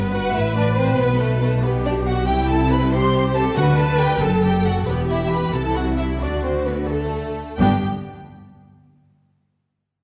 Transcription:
0.00 0.33 G1 medium
0.00 0.33 G2 medium
0.00 0.13 B3 medium
0.00 0.13 B4 medium
0.00 1.64 B4 medium
0.13 0.35 F#4 medium
0.13 0.34 F#5 medium
0.34 0.99 A1 medium
0.34 0.99 A2 soft
0.34 0.56 E4 medium
0.34 0.56 E5 medium
0.57 0.65 D4 medium
0.57 0.77 D5 medium
0.77 0.99 C4 medium
0.77 0.99 C5 medium
0.99 2.26 B1 medium
0.99 2.25 B2 medium
0.99 1.21 B3 medium
0.99 1.21 B4 medium
1.20 1.41 A3 medium
1.20 1.41 A4 medium
1.42 1.63 A3 soft
1.42 1.51 A4 medium
1.63 1.85 B3 medium
1.63 2.27 G4 medium
1.63 1.72 B4 medium
1.85 1.93 D4 medium
1.85 1.93 D5 medium
2.06 2.27 F#4 medium
2.06 2.27 F#5 medium
2.27 3.57 C2 medium
2.27 3.57 C3 medium
2.27 2.91 E4 medium
2.27 2.50 G4 medium
2.27 2.49 G5 medium
2.50 2.71 A4 medium
2.50 2.71 A5 medium
2.71 2.93 B4 medium
2.71 2.92 B5 medium
2.92 3.57 G4 medium
2.92 3.35 C5 medium
2.92 3.34 C6 medium
3.35 3.57 A4 medium
3.35 3.43 A5 medium
3.56 4.21 D2 medium
3.56 4.21 D3 medium
3.56 4.19 D3 medium
3.56 3.79 F#4 medium
3.56 4.21 B4 medium
3.56 3.64 F#5 medium
3.78 4.01 A4 medium
3.78 4.00 A5 medium
4.00 4.22 G4 medium
4.00 4.22 G5 medium
4.22 4.88 F#1 medium
4.22 4.88 F#2 medium
4.22 4.44 A4 medium
4.22 4.88 A4 medium
4.22 4.44 A5 medium
4.44 4.66 G4 medium
4.44 4.66 G5 medium
4.66 4.88 F#4 medium
4.66 4.74 F#5 medium
4.88 5.53 E1 medium
4.88 5.53 E2 medium
4.88 5.10 B3 medium
4.88 5.53 G4 medium
4.88 4.96 B4 medium
5.10 5.32 E4 medium
5.10 5.32 E5 medium
5.32 5.54 B4 medium
5.32 5.54 B5 medium
5.54 6.20 C2 medium
5.54 6.20 C3 soft
5.54 6.21 E4 medium
5.54 5.76 A4 medium
5.54 5.76 A5 medium
5.75 5.98 F#4 medium
5.75 5.83 F#5 medium
5.97 6.20 E4 soft
5.97 6.05 E5 medium
6.20 7.38 D2 soft
6.20 7.38 D3 soft
6.20 6.43 D4 medium
6.20 6.87 F#4 medium
6.20 6.43 D5 medium
6.43 6.51 C4 soft
6.43 6.66 C5 medium
6.66 6.74 B3 soft
6.66 6.81 B4 soft
6.82 6.89 B4 soft
6.88 7.57 A3 soft
6.88 7.24 A4 soft
6.88 7.59 A4 soft
7.58 7.84 G1 medium
7.58 7.84 G2 medium
7.58 7.80 G2 soft
7.58 7.84 B3 soft
7.58 7.84 D4 soft
7.58 7.84 G4 medium
7.58 7.84 G5 soft

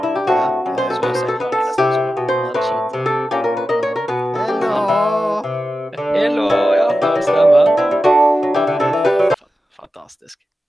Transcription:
0.00 0.19 G2 medium
0.00 0.25 C4 soft
0.00 0.16 E4 medium
0.15 0.28 G4 medium
0.27 0.58 A2 medium
0.27 0.99 C4 soft
0.27 0.75 F#4 medium
0.66 0.95 F#2 medium
0.78 0.90 C5 medium
0.90 1.02 A4 medium
1.03 1.33 B2 medium
1.03 1.75 D#4 soft
1.03 1.15 B4 medium
1.15 1.28 C5 medium
1.28 1.40 A4 medium
1.40 1.71 B3 medium
1.40 1.52 B4 medium
1.52 1.77 A4 medium
1.78 2.09 C3 medium
1.78 2.50 E4 soft
1.78 2.27 G4 medium
2.17 2.47 B2 medium
2.29 2.53 C5 medium
2.54 2.86 A2 medium
2.54 3.28 C4 medium
2.54 3.04 B4 medium
2.93 3.24 C3 medium
3.06 3.31 A4 medium
3.31 3.63 A#2 medium
3.31 4.05 C#4 medium
3.31 3.43 G4 medium
3.44 3.56 A#4 medium
3.57 3.69 B4 medium
3.69 4.01 A#3 medium
3.69 3.82 D#5 medium
3.83 3.95 C#5 medium
3.96 4.08 A#4 medium
4.08 4.41 B2 medium
4.08 4.85 B3 soft
4.08 4.34 B4 medium
4.35 4.48 A4 medium
4.48 4.81 F#2 medium
4.48 4.62 G4 medium
4.61 4.75 F#4 medium
4.75 4.88 D#4 medium
4.88 5.33 E3 medium
4.88 6.47 B3 soft
4.88 5.67 E4 medium
5.44 5.87 C3 medium
5.97 6.40 D3 medium
6.50 6.79 G3 medium
6.50 6.99 B3 medium
6.50 7.00 E4 medium
6.90 7.02 F#3 medium
7.02 7.15 E3 medium
7.02 7.26 E4 medium
7.02 7.27 G4 medium
7.16 7.28 F#3 medium
7.27 7.56 G3 medium
7.27 7.76 B3 medium
7.27 7.77 D4 medium
7.66 7.78 A3 medium
7.77 7.91 B3 medium
7.77 8.03 C4 medium
7.77 8.03 E4 medium
7.91 8.04 G3 medium
8.04 8.32 A3 medium
8.04 8.52 D4 medium
8.04 8.53 F#4 medium
8.43 8.55 F#3 medium
8.54 8.67 E3 medium
8.54 8.79 E4 medium
8.54 8.79 G4 medium
8.67 8.80 D3 medium
8.80 8.93 C3 medium
8.80 9.04 E4 medium
8.80 9.04 A4 medium
8.93 9.05 E3 medium
9.05 9.18 G3 medium
9.05 9.29 G4 medium
9.05 9.29 B4 medium
9.19 9.30 F#3 medium
9.30 9.34 E3 medium
9.30 9.34 C5 medium

